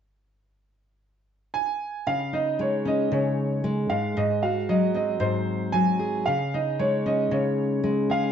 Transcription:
1.54 G#5
2.07 C#3 F5
2.33 D#4 D#5
2.59 G#3 C#5
2.85 C#4 D#5
3.12 C#3 C#5
3.64 G#3
3.90 G#2 F5
4.17 G#2 D#5
4.43 F#4 F5
4.69 F#3 D#5
4.94 C4 D#5
5.20 G#2 C5
5.72 F#3 G#5
5.99 G#4
6.26 C#3 F5
6.54 D#4 D#5
6.79 G#3 C#5
7.06 C#4 D#5
7.31 C#3 C#5
7.84 G#3
8.10 G#4 F5

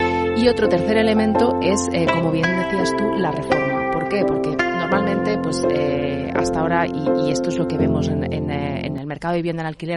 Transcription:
Already playing: F1 F2 C4 F4 A4 C5
0.64 C4 F4 A4 C5
1.00 F5
1.17 G5
1.35 C4 F4 A4 C5 A5
1.70 C6
2.06 C2 C3 C4 E4 G4 C5
2.43 E4
2.78 C4 E4 G4 A4
3.50 C4 E4 G4 C5
4.21 C4 E4 G4 D5
4.59 F4
4.92 F1 F2 C4 F4 A4 C5
5.63 C4 F4 A4 C5
6.35 C4 F4 A4 C5
7.06 C4 F4 A4 C5
7.78 F2 C3 A3

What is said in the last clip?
Y otro tercer elemento es, eh, como bien decías tú, la reforma. ¿Por qué? Porque normalmente, pues hasta ahora, y, esto es lo que vemos en el mercado de vivienda en alquiler,